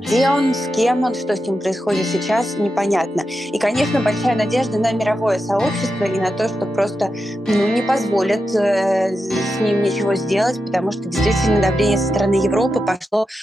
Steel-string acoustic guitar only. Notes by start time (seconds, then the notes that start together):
0.05 F3 C4 D4
0.10 A4
1.89 F3 C4
1.93 D4 A4
3.74 A#2 D3 F3 A#3
3.79 D4 A4
5.59 A#2 D3 F3 A#3
5.64 D4 A4
7.46 C3 G3 A#3 E4
7.51 A#4
9.30 C3 G3 A#3
9.35 E4 A#4
11.15 C3 G3 C4
11.19 E4 C5